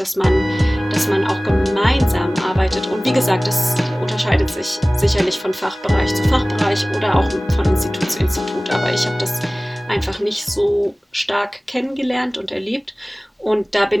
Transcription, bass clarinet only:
0.25 G#2
1.50 F#2
2.01 G#2
3.07 B2
4.32 G#2
4.83 B2
5.89 G#2
7.14 F#2
7.66 G#2
8.72 B2
9.97 G#2
10.48 B2

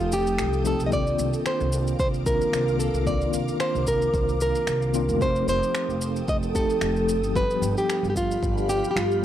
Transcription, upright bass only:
Already playing: F1
0.39 C2
0.80 C2
1.19 C2
1.61 C2
1.99 C2
2.52 C2
2.94 C2
3.33 C2
3.75 C2
4.13 C2
4.67 C2
5.09 F1
5.48 F1
5.89 F1
6.28 F1
6.82 F1
7.23 G1
7.62 G1
8.03 G1
8.43 G1
8.96 G1

